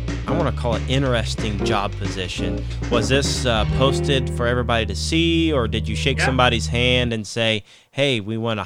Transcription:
0.00 0.23 A#1 medium
0.08 snare medium
0.08 hi-hat pedal medium
0.08 ride medium
0.26 0.39 A1 medium
0.26 0.39 G#3 medium
0.26 0.39 C4 medium
0.26 0.39 D4 medium
0.26 ride soft
0.39 1.02 D2 medium
0.39 ride medium
0.60 ride soft
0.72 snare medium
0.72 hi-hat pedal soft
0.72 ride medium
0.93 ride soft
1.04 1.35 C2 medium
1.04 ride medium
1.26 ride soft
1.38 1.69 B1 medium
1.38 snare medium
1.38 hi-hat pedal soft
1.38 ride medium
1.59 1.71 G3 medium
1.59 1.71 A#3 medium
1.59 1.71 F4 medium
1.59 ride soft
1.71 2.21 G1 medium
1.71 ride medium
1.92 ride soft
2.05 snare medium
2.05 hi-hat pedal medium
2.05 ride medium
2.24 2.30 G1 soft
2.24 ride soft
2.36 2.99 A#1 medium
2.36 2.56 G#3 soft
2.36 2.56 C4 soft
2.36 2.56 D4 soft
2.36 ride soft
2.57 ride soft
2.70 hi-hat pedal medium
2.82 snare soft
2.91 3.02 G#3 medium
2.91 3.02 C4 medium
2.91 3.02 D4 medium
2.91 snare medium
3.03 3.33 D2 medium
3.03 mid tom medium
3.14 mid tom medium
3.25 snare medium
3.35 3.66 D2 medium
3.35 snare medium
3.35 hi-hat pedal medium
3.56 kick medium
3.56 crash medium
3.62 7.49 D#3 medium
3.68 7.07 D#2 medium
3.68 7.58 G3 medium
3.68 kick medium
3.68 crash medium
3.79 7.66 C4 medium
3.86 7.74 F4 medium
3.86 cymbal swell soft

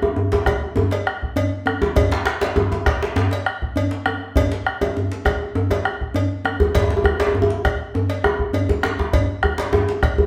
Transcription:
0.02 djembe tone soft
0.02 djembe tone medium
0.16 bombo rim soft
0.16 djembe slap soft
0.16 djembe bass medium
0.32 djembe slap medium
0.32 djembe tone medium
0.46 bombo rim medium
0.46 bombo low medium
0.46 cowbell soft
0.46 djembe tone medium
0.76 djembe tone medium
0.76 djembe bass medium
0.91 cowbell soft
0.91 djembe slap medium
1.07 bombo rim medium
1.22 bombo low medium
1.22 djembe slap soft
1.36 cowbell medium
1.36 djembe bass medium
1.66 bombo rim medium
1.66 djembe tone medium
1.82 djembe tone medium
1.96 bombo low medium
1.96 cowbell medium
1.96 djembe tone medium
1.96 djembe bass medium
2.11 djembe slap medium
2.26 bombo rim medium
2.26 djembe slap medium
2.41 cowbell soft
2.41 djembe slap medium
2.41 djembe tone soft
2.56 bombo rim soft
2.56 djembe slap soft
2.56 djembe tone loud
2.56 djembe bass medium
2.72 djembe slap soft
2.72 djembe tone medium
2.86 bombo rim medium
2.86 bombo low medium
2.86 cowbell soft
2.86 djembe slap medium
3.03 djembe slap medium
3.16 djembe slap medium
3.16 djembe tone medium
3.16 djembe bass medium
3.31 cowbell soft
3.31 djembe slap soft
3.46 bombo rim medium
3.62 bombo low medium
3.62 djembe slap soft
3.76 cowbell soft
3.76 djembe bass medium
3.91 djembe slap medium
4.06 bombo rim loud
4.06 djembe tone medium
4.36 bombo low medium
4.36 cowbell medium
4.36 djembe tone medium
4.36 djembe bass medium
4.52 djembe slap medium
4.67 bombo rim loud
4.81 cowbell soft
4.81 djembe tone medium
4.81 djembe tone soft
4.96 bombo rim soft
4.96 djembe slap soft
4.96 djembe bass medium
5.12 djembe slap soft
5.25 bombo rim medium
5.25 bombo low medium
5.25 cowbell soft
5.25 djembe tone medium
5.55 djembe tone medium
5.55 djembe bass medium
5.70 cowbell soft
5.70 djembe slap soft
5.70 djembe tone medium
5.85 bombo rim loud
6.01 bombo low medium
6.01 djembe slap soft
6.14 cowbell soft
6.14 djembe bass medium
6.45 bombo rim loud
6.45 djembe tone medium
6.60 djembe bass medium
6.75 bombo low medium
6.75 cowbell medium
6.75 djembe slap medium
6.75 djembe slap soft
6.75 djembe bass medium
6.82 djembe tone medium
6.90 bombo rim soft
6.90 djembe slap medium
6.97 djembe tone medium
7.04 bombo rim medium
7.04 djembe bass medium
7.20 bombo rim soft
7.20 cowbell soft
7.20 djembe slap medium
7.20 djembe slap soft
7.20 djembe tone soft
7.27 djembe tone medium
7.35 bombo rim soft
7.35 djembe slap soft
7.35 djembe bass medium
7.42 djembe tone medium
7.50 djembe slap soft
7.65 bombo rim medium
7.65 bombo low medium
7.65 cowbell soft
7.65 djembe slap soft
7.80 djembe slap soft
7.94 bombo rim soft
7.94 djembe tone medium
7.94 djembe bass medium
8.10 cowbell soft
8.10 djembe slap soft
8.24 bombo rim medium
8.24 djembe tone medium
8.39 bombo rim soft
8.39 bombo low medium
8.53 cowbell soft
8.53 djembe bass medium
8.69 bombo rim soft
8.69 djembe slap soft
8.69 djembe bass medium
8.83 bombo rim medium
8.83 djembe slap medium
8.83 djembe tone medium
8.99 bombo rim soft
8.99 djembe tone medium
9.13 bombo low loud
9.13 cowbell medium
9.13 djembe bass medium
9.43 bombo rim loud
9.43 djembe bass medium
9.58 cowbell soft
9.58 djembe slap medium
9.58 djembe tone soft
9.73 bombo rim soft
9.73 djembe slap soft
9.73 djembe tone loud
9.73 djembe bass medium
9.89 djembe slap soft
10.03 bombo rim medium
10.03 bombo low loud
10.03 cowbell soft
10.18 djembe bass medium

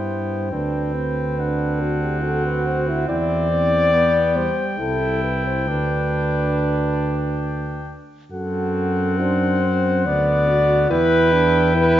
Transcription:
0.00 0.54 G2 medium
0.00 0.48 B3 soft
0.00 0.51 E4 medium
0.00 0.54 C5 medium
0.00 1.41 G5 soft
0.52 3.08 D2 medium
0.52 3.96 C4 medium
0.52 0.94 D4 medium
0.52 1.82 B4 medium
0.94 1.37 C4 medium
1.38 2.25 D4 medium
1.38 3.09 F#5 medium
1.81 2.02 F#4 medium
2.03 2.22 G4 medium
2.23 3.08 F#4 medium
2.23 2.44 A4 medium
2.46 2.68 B4 medium
2.66 2.90 C5 loud
2.88 3.08 E4 medium
3.08 4.49 E2 medium
3.08 3.50 E4 medium
3.08 4.37 D5 loud
3.08 7.96 G5 medium
3.51 3.95 C4 medium
3.93 4.37 B3 medium
3.93 4.52 B3 medium
4.36 4.80 G3 medium
4.36 4.66 C5 medium
4.79 5.69 C2 medium
4.79 5.39 E4 medium
4.79 5.70 E4 medium
4.79 5.22 A4 medium
5.23 5.45 B4 medium
5.47 5.70 C5 medium
5.67 7.99 D2 medium
5.67 7.84 D4 medium
5.67 8.00 D4 medium
5.67 7.88 B4 medium
8.32 10.08 F#2 medium
8.32 10.08 C4 medium
8.32 9.22 F#4 medium
8.32 9.20 A4 medium
8.32 10.88 F#5 medium
9.19 9.65 D4 medium
9.19 10.08 C5 loud
9.64 10.06 C4 medium
10.06 10.90 D2 medium
10.06 10.90 B3 medium
10.06 10.50 B3 medium
10.06 10.90 D5 loud
10.48 10.92 F#4 medium
10.90 11.99 E2 medium
10.90 11.34 E4 loud
10.90 11.99 E4 medium
10.90 11.75 B4 loud
10.90 11.99 G5 medium
11.33 11.74 D4 medium
11.75 11.99 E4 loud
11.75 11.99 B4 loud

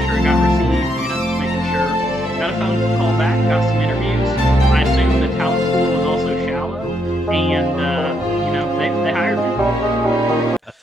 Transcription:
0.00 0.59 C2 soft
0.00 0.11 A3 soft
0.00 0.10 C4 soft
0.00 0.11 C4 soft
0.00 0.10 F4 soft
0.00 0.11 A#5 medium
0.11 0.57 F3 medium
0.11 0.60 A3 soft
0.11 0.59 C4 soft
0.11 0.59 F4 soft
0.11 0.35 A4 soft
0.11 0.60 A5 medium
0.35 0.59 A#4 soft
0.59 0.69 C2 soft
0.59 0.84 A#2 medium
0.59 0.88 G3 soft
0.59 0.88 C4 soft
0.59 0.84 C4 soft
0.59 0.88 E4 soft
0.59 0.85 E4 soft
0.59 0.88 C5 soft
0.72 0.84 A#5 medium
0.85 1.09 C3 soft
0.85 0.97 C6 medium
0.98 1.09 D6 medium
1.07 2.00 F1 soft
1.07 2.00 F2 soft
1.07 2.00 A3 soft
1.07 1.53 C4 soft
1.07 1.53 F4 soft
1.07 2.46 A4 soft
1.07 1.52 C5 soft
1.07 1.21 E6 medium
1.22 1.33 D6 medium
1.33 1.38 C6 medium
1.46 1.57 A#5 medium
1.55 2.49 C4 soft
1.55 1.80 D4 soft
1.55 2.49 F4 soft
1.55 2.02 C5 soft
1.55 2.04 A5 medium
1.81 2.02 C4 soft
2.02 2.50 G1 soft
2.02 2.50 G2 soft
2.02 2.96 C4 soft
2.02 2.49 C5 soft
2.02 2.27 D5 medium
2.26 2.50 E5 soft
2.50 3.88 A1 soft
2.50 3.88 A2 medium
2.50 2.73 A3 soft
2.50 3.88 C4 soft
2.50 2.97 F4 soft
2.50 3.88 F4 soft
2.50 2.96 C5 soft
2.50 3.67 F5 medium
2.74 2.97 A3 soft
2.97 3.91 C4 soft
2.97 3.44 F4 soft
2.97 3.43 A4 soft
3.21 3.43 A3 soft
3.44 3.91 F3 soft
3.44 3.66 A4 medium
3.44 3.90 C5 soft
3.67 3.90 A4 medium
3.90 4.36 A#1 medium
3.90 4.36 A#2 medium
3.90 4.38 G3 medium
3.90 4.34 D4 medium
3.90 4.13 D4 medium
3.90 4.38 G4 soft
3.90 4.34 G4 medium
3.90 4.38 A#4 soft
4.14 4.37 D4 medium
4.37 4.84 C2 medium
4.37 4.84 C3 medium
4.37 5.33 A3 medium
4.37 4.84 C4 medium
4.37 4.85 C4 medium
4.37 4.85 F4 medium
4.37 5.33 F4 soft
4.37 4.85 A4 medium
4.37 4.46 A5 medium
4.62 4.70 G5 medium
4.85 5.33 C2 medium
4.85 5.32 C3 medium
4.85 5.32 C4 medium
4.85 5.33 C4 soft
4.85 5.33 A#4 medium
4.85 5.33 C5 soft
4.85 4.93 F5 medium
5.10 5.18 E5 medium
5.34 6.57 F1 soft
5.34 6.57 F2 soft
5.34 6.57 A3 soft
5.34 6.53 C4 soft
5.34 6.57 C4 soft
5.34 6.57 F4 soft
5.34 6.53 A4 soft
5.34 6.57 C5 soft
5.34 6.29 F5 medium
6.80 7.20 F1 soft
6.80 7.22 F2 medium
6.80 7.02 F4 soft
6.80 7.02 G#4 soft
6.80 7.03 C5 soft
7.03 7.27 F4 soft
7.03 7.26 G#4 soft
7.03 7.26 C5 soft
7.27 7.68 F2 soft
7.27 7.49 G#3 medium
7.27 8.16 C4 soft
7.27 7.50 F4 soft
7.27 7.50 G#4 soft
7.27 7.50 C5 soft
7.51 7.73 F3 medium
7.51 7.73 F4 soft
7.51 7.73 G#4 soft
7.51 7.72 C5 soft
7.73 8.14 F2 soft
7.73 7.84 C#3 medium
7.73 7.97 F4 soft
7.73 7.97 G#4 soft
7.73 7.95 C5 soft
7.96 8.08 D#3 soft
7.96 8.20 F4 soft
7.96 8.20 G#4 soft
7.96 8.19 C5 soft
8.20 8.60 G#1 soft
8.20 8.61 G#2 soft
8.20 9.35 F3 medium
8.20 8.67 F4 medium
8.20 8.44 F4 soft
8.20 8.44 G#4 soft
8.20 8.42 C5 soft
8.43 8.66 F4 soft
8.43 8.66 G#4 soft
8.43 8.66 C5 soft
8.67 9.08 G#2 medium
8.67 9.13 C#4 medium
8.67 8.89 F4 soft
8.67 8.89 G#4 soft
8.67 8.90 C5 soft
8.91 9.13 F4 soft
8.91 9.13 G#4 soft
8.91 9.12 C5 soft
9.13 9.54 G#2 medium
9.13 9.60 C4 soft
9.13 9.36 F4 soft
9.13 9.36 G#4 soft
9.13 9.35 C5 soft
9.36 9.58 G#3 medium
9.36 9.60 F4 soft
9.36 9.60 G#4 soft
9.36 9.59 C5 soft
9.59 10.03 A#1 medium
9.59 10.57 A#2 medium
9.59 9.69 G3 medium
9.59 10.06 A#3 medium
9.59 10.03 C#4 soft
9.59 10.03 G4 soft
9.59 10.03 C#5 soft
9.82 10.06 G#3 medium
10.05 10.28 G3 medium
10.05 10.57 C#4 medium
10.05 10.52 D#4 medium
10.05 10.57 G4 medium
10.05 10.57 C#5 medium
10.29 10.40 D#3 medium
10.53 10.57 F3 medium
10.53 10.57 C#4 soft

